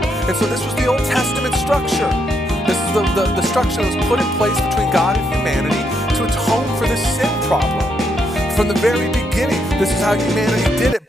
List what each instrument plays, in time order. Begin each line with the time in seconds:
0.02 picked electric bass G#1, steel-string acoustic guitar G#3 A#3 D#4 G#4 C5, clean electric guitar D#4 F4 C5, kick, closed hi-hat
0.21 picked electric bass G#1, steel-string acoustic guitar D#4 G#4 C5, kick, closed hi-hat
0.32 clean electric guitar D4 A#4
0.41 picked electric bass G#1, steel-string acoustic guitar A#3 D#4 G#4 C5, clean electric guitar C4 G#4, snare, closed hi-hat
0.59 picked electric bass G#1, clean electric guitar A#3 G4, steel-string acoustic guitar D#4 G#4 C5, closed hi-hat
0.78 picked electric bass G#1, clean electric guitar D#4, kick, closed hi-hat
0.97 picked electric bass G#1, clean electric guitar C4 F4 G#4, steel-string acoustic guitar D#4 G#4 C5, kick, closed hi-hat
1.16 picked electric bass A#1, steel-string acoustic guitar A#3 D#4 G#4 C5, clean electric guitar G#4, snare, closed hi-hat
1.36 picked electric bass D2, clean electric guitar D#4 C5, closed hi-hat
1.53 picked electric bass D#2, steel-string acoustic guitar D#3 F3 A#3 D#4 G4, clean electric guitar D#4 G4 C5, kick, closed hi-hat
1.72 picked electric bass D#2, steel-string acoustic guitar A#3 D#4 G4, kick, closed hi-hat
1.83 clean electric guitar D4 A#4
1.91 picked electric bass D#2, steel-string acoustic guitar F3 A#3 D#4 G4, clean electric guitar D#4 G4 G#4, snare, closed hi-hat
2.11 picked electric bass D#2, clean electric guitar A#3 G4, steel-string acoustic guitar A#3 D#4 G4, kick, closed hi-hat
2.28 picked electric bass D#2, clean electric guitar D#4, kick, closed hi-hat
2.49 picked electric bass D#2, clean electric guitar G#3 F4, steel-string acoustic guitar A#3 D#4 G4, kick, closed hi-hat
2.65 picked electric bass F2, steel-string acoustic guitar F3, clean electric guitar F4 G4, snare, closed hi-hat
2.69 clean electric guitar A#3, steel-string acoustic guitar A#3 D#4 G4
2.87 picked electric bass F2, steel-string acoustic guitar F3 C4 D#4 G#4, clean electric guitar C4 G4, closed hi-hat
3.04 clean electric guitar G#3 F4, kick, closed hi-hat
3.25 picked electric bass F2, steel-string acoustic guitar C4 D#4 G#4, kick, closed hi-hat
3.35 clean electric guitar A#3 G4
3.44 picked electric bass F2, steel-string acoustic guitar F3 C4 D#4 G#4, clean electric guitar G#3 F4, snare, closed hi-hat
3.62 picked electric bass F2, clean electric guitar C4 G#4, steel-string acoustic guitar C4 D#4 G#4, kick, closed hi-hat
3.80 picked electric bass F2, clean electric guitar D#4, kick, closed hi-hat
3.99 picked electric bass F2, clean electric guitar C4 F4 G#4, steel-string acoustic guitar D#4 G#4, kick, snare, closed hi-hat
4.04 steel-string acoustic guitar C4
4.18 picked electric bass F2, steel-string acoustic guitar F3 C4 D#4, clean electric guitar G#4, snare, closed hi-hat
4.22 steel-string acoustic guitar G#4
4.39 picked electric bass A#1, clean electric guitar D#4 C5, open hi-hat
4.56 picked electric bass C2, steel-string acoustic guitar C3 G3 C4 D#4, clean electric guitar D#4 G4 C5, kick, closed hi-hat
4.60 steel-string acoustic guitar G4
4.77 picked electric bass C2, steel-string acoustic guitar C4 D#4, kick, closed hi-hat
4.87 clean electric guitar D4 A#4
4.94 picked electric bass C2, steel-string acoustic guitar G3 C4, clean electric guitar C4 G4 G#4, snare, closed hi-hat
4.98 steel-string acoustic guitar D#4 G4
5.15 picked electric bass C2, clean electric guitar A#3 G4, steel-string acoustic guitar C4 D#4 G4, kick, closed hi-hat
5.32 picked electric bass C2, clean electric guitar D#4, kick, closed hi-hat
5.53 picked electric bass C2, clean electric guitar G#3 F4, steel-string acoustic guitar C4 D#4 G4, kick, closed hi-hat
5.70 picked electric bass D2, steel-string acoustic guitar G3 C4 D#4, clean electric guitar C4 F4 G4, snare, closed hi-hat
5.75 steel-string acoustic guitar G4
5.91 picked electric bass G1, clean electric guitar A#3 G4, closed hi-hat
6.08 picked electric bass G#1, steel-string acoustic guitar G#3 A#3 D#4 G#4 C5, clean electric guitar D#4 F4 C5, kick, closed hi-hat
6.29 picked electric bass G#1, steel-string acoustic guitar D#4 G#4 C5, kick, closed hi-hat
6.39 clean electric guitar D4 A#4
6.47 picked electric bass G#1, steel-string acoustic guitar A#3 D#4 G#4 C5, clean electric guitar C4 G#4, snare, closed hi-hat
6.67 picked electric bass G#1, clean electric guitar A#3 G4, steel-string acoustic guitar D#4 G#4 C5, closed hi-hat
6.84 picked electric bass G#1, clean electric guitar D#4, kick, closed hi-hat
7.04 picked electric bass G#1, clean electric guitar C4 F4 G#4, steel-string acoustic guitar G#4 C5, kick, closed hi-hat
7.09 steel-string acoustic guitar D#4
7.24 picked electric bass A#1, steel-string acoustic guitar A#3 D#4 G#4 C5, clean electric guitar G#4, snare, closed hi-hat
7.43 picked electric bass D2, clean electric guitar D#4 C5, closed hi-hat
7.60 picked electric bass D#2, steel-string acoustic guitar D#3 G3 A#3 F4, clean electric guitar D#4 G4 C5, kick, closed hi-hat
7.80 picked electric bass D#2, steel-string acoustic guitar G3 A#3 F4, kick, closed hi-hat
7.90 clean electric guitar D4 A#4
7.99 picked electric bass D#2, steel-string acoustic guitar D#3 G3 A#3 F4, clean electric guitar D#4 G#4, snare, closed hi-hat
8.18 picked electric bass D#2, clean electric guitar A#3 F4 G4, steel-string acoustic guitar A#3 F4, kick, closed hi-hat
8.22 steel-string acoustic guitar G3
8.36 picked electric bass D#2, clean electric guitar D#4, kick, closed hi-hat
8.57 picked electric bass D#2, steel-string acoustic guitar G3 A#3 F4, clean electric guitar G#3 F4, kick, closed hi-hat
8.75 picked electric bass F2, steel-string acoustic guitar D#3 G3 A#3 F4, clean electric guitar A#3 G4, snare, closed hi-hat
8.94 picked electric bass F2, steel-string acoustic guitar F2 C3 D#3 G#3 C4, clean electric guitar C4 D#4 G4, closed hi-hat
9.14 clean electric guitar D#4 C5, kick, closed hi-hat
9.33 picked electric bass F2, steel-string acoustic guitar D#3 G#3 C4, kick, closed hi-hat
9.43 clean electric guitar D4 A#4
9.51 picked electric bass F2, steel-string acoustic guitar C3 D#3 G#3 C4, clean electric guitar C4 G#4, snare, closed hi-hat
9.69 picked electric bass F2, steel-string acoustic guitar D#3 G#3 C4, clean electric guitar A#3 D4 G4, kick, closed hi-hat
9.89 picked electric bass A#1, steel-string acoustic guitar A#2 F3 A#3 D4, kick, snare
9.99 snare
10.08 picked electric bass A#1, steel-string acoustic guitar F3 A#3 D4, clean electric guitar C4 G#4
10.19 snare
10.27 picked electric bass A#1, steel-string acoustic guitar A#2 F3 A#3 D4, snare
10.47 picked electric bass A#1, clean electric guitar D4 A#4, snare
10.57 snare
10.65 picked electric bass C2, steel-string acoustic guitar C3 G3 C4 D#4 G4 D5, clean electric guitar C4 F4 D5, kick, crash
10.85 picked electric bass C2, clean electric guitar A#3 G4, kick, ride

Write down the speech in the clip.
And so this was the Old Testament structure. This is the, the, the structure that was put in place between God and humanity to atone for this sin problem. From the very beginning, this is how humanity did it.